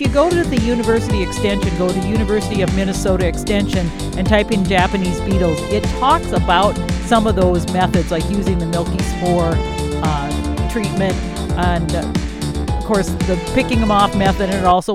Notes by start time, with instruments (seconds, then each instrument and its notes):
0.04 analog synth bass G1, analog synth pad D3 G3 B3 G4, clean electric guitar B3 D4 G4 B4, kick, closed hi-hat, tambourine, crash
0.18 closed hi-hat, tambourine
0.31 analog synth bass G1, open hi-hat, high tom, tambourine
0.44 analog synth bass G1, closed hi-hat, high tom, tambourine
0.57 analog synth bass G1, violin section A4, kick, snare, closed hi-hat, tambourine
0.70 closed hi-hat, high tom, tambourine
0.83 analog synth bass G1, open hi-hat, tambourine
0.97 analog synth bass G1, closed hi-hat, tambourine
1.10 analog synth bass F1, violin section B4, kick, closed hi-hat, tambourine
1.23 analog synth bass G1, closed hi-hat
1.36 analog synth bass G1, open hi-hat, tambourine
1.49 analog synth bass G1, closed hi-hat, tambourine
1.62 analog synth bass G1, clean electric guitar B3 D4 G4 B4, violin section G4, kick, snare, closed hi-hat, tambourine
1.76 snare, closed hi-hat, tambourine
1.89 analog synth bass G1, open hi-hat, tambourine
2.02 analog synth bass G1, closed hi-hat, tambourine
2.15 analog synth bass G1, clean electric guitar B3 D4 G4 B4, analog synth pad F4, violin section G4, kick, closed hi-hat, tambourine
2.28 closed hi-hat, tambourine
2.42 analog synth bass G1, open hi-hat, high tom, tambourine
2.55 analog synth bass G1, closed hi-hat, high tom, tambourine
2.68 analog synth bass G1, kick, snare, closed hi-hat, tambourine
2.81 closed hi-hat, high tom, tambourine
2.94 analog synth bass G1, open hi-hat, tambourine
3.07 analog synth bass G1, kick, closed hi-hat, tambourine
3.20 analog synth bass F1, kick, closed hi-hat, tambourine
3.34 analog synth bass G1, closed hi-hat, tambourine
3.47 analog synth bass G1, open hi-hat, tambourine
3.60 analog synth bass G1, closed hi-hat, tambourine
3.73 analog synth bass G1, clean electric guitar B3 D4 G4 B4, kick, snare, closed hi-hat, tambourine
3.86 closed hi-hat, tambourine
3.99 analog synth bass G1, open hi-hat, tambourine
4.13 analog synth bass G1, closed hi-hat, tambourine
4.25 analog synth bass F1, analog synth pad F3 A3 C4 A4, clean electric guitar A3 C4 F4 A4, kick, closed hi-hat, tambourine
4.39 closed hi-hat, tambourine
4.52 analog synth bass F1, open hi-hat, high tom, tambourine
4.65 analog synth bass F1, closed hi-hat, high tom, tambourine
4.78 analog synth bass F1, violin section A4, kick, snare, closed hi-hat, tambourine
4.92 closed hi-hat, high tom, tambourine
5.05 analog synth bass F1, open hi-hat, tambourine
5.18 analog synth bass F1, closed hi-hat, tambourine
5.31 analog synth bass C2, violin section C5, kick, closed hi-hat, tambourine
5.44 analog synth bass F1, closed hi-hat
5.57 analog synth bass F1, open hi-hat, tambourine
5.70 analog synth bass F1, closed hi-hat, tambourine
5.83 analog synth bass F1, clean electric guitar A3 C4 F4 A4, violin section A4, kick, snare, closed hi-hat, tambourine
5.97 snare, closed hi-hat, tambourine
6.10 analog synth bass F1, open hi-hat, tambourine
6.23 analog synth bass F1, closed hi-hat, tambourine
6.36 analog synth bass F1, clean electric guitar A3 C4 F4 A4, violin section A4, kick, closed hi-hat, tambourine
6.50 closed hi-hat, tambourine
6.63 analog synth bass F1, open hi-hat, high tom, tambourine
6.76 analog synth bass F1, closed hi-hat, high tom, tambourine
6.89 analog synth bass F1, kick, snare, closed hi-hat, tambourine
7.02 closed hi-hat, high tom, tambourine
7.15 analog synth bass F1, open hi-hat, tambourine
7.28 analog synth bass F1, kick, closed hi-hat, tambourine
7.41 analog synth bass F2, kick, closed hi-hat, tambourine
7.54 analog synth bass F2, closed hi-hat, tambourine
7.68 analog synth bass F2, open hi-hat, tambourine
7.81 analog synth bass C2, closed hi-hat, tambourine
7.94 analog synth bass F1, kick, snare, closed hi-hat, tambourine
8.07 closed hi-hat, tambourine
8.20 analog synth bass C2, open hi-hat, tambourine
8.33 analog synth bass F1, closed hi-hat, tambourine
8.46 analog synth bass D2, clean electric guitar A3 D4 F4 A4, analog synth pad D4, kick, closed hi-hat, tambourine
8.60 closed hi-hat, tambourine
8.73 analog synth bass D2, open hi-hat, high tom, tambourine
8.86 analog synth bass D2, closed hi-hat, high tom, tambourine
8.99 analog synth bass D2, violin section G4, kick, snare, closed hi-hat, tambourine
9.12 closed hi-hat, high tom, tambourine
9.26 analog synth bass D2, open hi-hat, tambourine
9.39 analog synth bass D2, closed hi-hat, tambourine
9.52 analog synth bass C2, violin section A4, kick, closed hi-hat, tambourine
9.65 analog synth bass D2, closed hi-hat
9.78 analog synth bass D2, open hi-hat, tambourine
9.91 analog synth bass D2, closed hi-hat, tambourine
10.04 analog synth bass D2, clean electric guitar A3 D4 F4 A4, violin section F4, kick, snare, closed hi-hat, tambourine
10.18 snare, closed hi-hat, tambourine
10.31 analog synth bass D2, open hi-hat, tambourine
10.44 analog synth bass D2, closed hi-hat, tambourine
10.57 analog synth bass D2, clean electric guitar A3 D4 F4 A4, violin section F4, analog synth pad G4, kick, closed hi-hat, tambourine
10.71 closed hi-hat, tambourine
10.84 analog synth bass D2, open hi-hat, high tom, tambourine
10.97 analog synth bass D2, closed hi-hat, high tom, tambourine
11.10 analog synth bass D2, kick, snare, closed hi-hat, tambourine
11.23 closed hi-hat, high tom, tambourine
11.36 analog synth bass D2, open hi-hat, tambourine
11.49 analog synth bass D2, kick, closed hi-hat, tambourine
11.63 analog synth bass C2, kick, closed hi-hat, tambourine
11.76 analog synth bass D2, closed hi-hat, tambourine
11.89 analog synth bass D2, open hi-hat, tambourine
12.02 analog synth bass D2, closed hi-hat, tambourine
12.15 analog synth bass D2, clean electric guitar A3 D4 F4 A4, kick, snare, closed hi-hat, tambourine
12.28 closed hi-hat, tambourine
12.41 analog synth bass D2, open hi-hat, tambourine
12.55 analog synth bass D2, closed hi-hat, tambourine
12.68 analog synth bass E1, analog synth pad E3 B3 G#5, clean electric guitar B3 E4 B4 G#5, kick, closed hi-hat, tambourine
12.81 closed hi-hat, tambourine
12.94 analog synth bass E1, open hi-hat, high tom, tambourine
13.07 analog synth bass E1, closed hi-hat, high tom, tambourine
13.20 analog synth bass E1, violin section A4, kick, snare, closed hi-hat, tambourine
13.34 closed hi-hat, high tom, tambourine
13.47 analog synth bass E1, open hi-hat, tambourine
13.60 analog synth bass E1, closed hi-hat, tambourine
13.73 analog synth bass D1, violin section B4, kick, closed hi-hat, tambourine
13.86 analog synth bass E1, closed hi-hat
13.99 analog synth bass E1, violin section E4, open hi-hat, tambourine
14.12 analog synth bass E1, closed hi-hat, tambourine
14.25 analog synth bass E1, clean electric guitar B3 E4 G#4 B4, kick, snare, closed hi-hat, tambourine
14.39 snare, closed hi-hat, tambourine
14.52 analog synth bass E1, violin section G#4, open hi-hat, tambourine
14.65 analog synth bass E1, closed hi-hat, tambourine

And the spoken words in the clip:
you go to the University Extension, go to University of Minnesota Extension and type in Japanese beetles, it talks about some of those methods, like using the milky spore uh, treatment and. Uh, of course, the, picking them off method, and it also